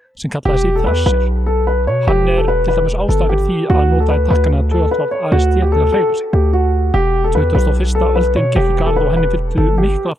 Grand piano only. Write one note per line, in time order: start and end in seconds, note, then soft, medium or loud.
0.45 0.74 G4 loud
0.76 0.84 A4 medium
0.86 1.02 B4 medium
1.06 1.22 B4 medium
1.46 1.63 A4 medium
1.67 1.83 B4 medium
1.87 2.03 C#5 medium
2.08 2.36 G4 loud
2.38 2.46 A4 medium
2.48 2.64 B4 medium
2.68 2.84 B4 medium
3.09 3.25 A4 medium
3.29 3.67 G4 medium
3.70 3.98 F#4 loud
4.00 4.08 A4 medium
4.10 4.26 B4 medium
4.31 4.47 B4 medium
4.71 4.87 A4 medium
4.91 5.07 B4 medium
5.11 5.27 C#5 medium
5.32 5.61 F#4 medium
5.62 5.70 G4 medium
5.72 5.88 A4 medium
5.92 6.08 A4 medium
6.33 6.49 G4 medium
6.53 6.91 F#4 medium
6.94 7.23 G4 loud
7.24 7.32 A4 medium
7.35 7.51 B4 medium
7.55 7.71 B4 medium
7.95 8.11 A4 medium
8.16 8.32 B4 medium
8.36 8.52 C#5 medium
8.56 8.85 G4 loud
8.86 8.94 A4 medium
8.96 9.13 B4 medium
9.16 9.33 B4 medium
9.58 9.74 A4 medium
9.78 10.12 G4 medium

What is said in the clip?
sem kallaði sig Thrasher. Hann er til dæmis ástæðan fyrir því að nota í takkana 12 ASD til að hreyfa sig. 2001. öldin gekk í garð og henni fylgdu mikla